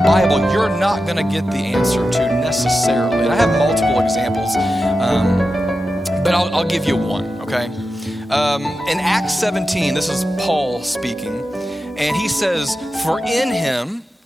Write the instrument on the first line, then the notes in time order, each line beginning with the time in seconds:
grand piano
0.04 G1 G2 D4 G4 E5
0.24 D5
0.32 G2
0.43 C5
0.61 G2 D5
0.91 G2
1.19 G2
1.48 G2
1.74 B1 B2 D4 G4 B4
2.04 B2
2.15 E5
2.30 B2 D5
2.48 E5
2.58 B2
2.66 F#5
2.83 A#2 D4 G#4 E5
3.12 A#2 D5
3.25 A#4
3.39 A1 A2 E4 A4 C#5
3.54 D5
3.69 A2 E5
3.82 F#5
3.96 A2 E5
4.16 F#5
4.28 A2
4.36 G5
4.54 G2 C#4 A4 F#5
4.82 G2 E5
5.10 F#1 F#2 D4 A4
5.25 B4
5.40 F#2 C#5
5.54 D5
5.68 F#2 C#5
5.87 D5
5.98 F#2
6.07 E5
6.12 D5
6.26 G2 D4 E4 C#5
6.56 G2 B4
6.71 C#5
6.86 A1 A2 C#4 E4 B4
7.17 A2
7.47 A2 A4
7.77 A2
8.06 A2
8.35 A2
8.65 D3 A5
8.80 D4 B5
8.95 F#3 A5
9.10 D4 G5
9.24 D3 F#5
9.38 F#3
9.52 D4 E5
9.68 F#3
9.81 D3 D5
9.95 D4 B4
10.09 F#3 C#5
10.24 D4
10.38 G3 D5
10.53 D4
10.67 B3
10.82 D4
10.95 G3 C#5
11.11 B3
11.26 D4 B4
11.41 B3
11.53 G3 D5
11.69 D4
11.82 B3
11.97 D4
12.09 A3 B5
12.23 C#4
12.39 A4
12.54 A3
12.68 A3 A5
12.81 C#4
12.94 A4 G5
13.09 A3 E5
13.23 A3 F#5
13.37 C#4
13.51 A4 E5
13.65 A3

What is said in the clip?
Bible you're not going to get the answer to necessarily. And I have multiple examples, um, but I'll, I'll, give you one, okay? Um, in Acts 17, this is Paul speaking, and he says, For in him,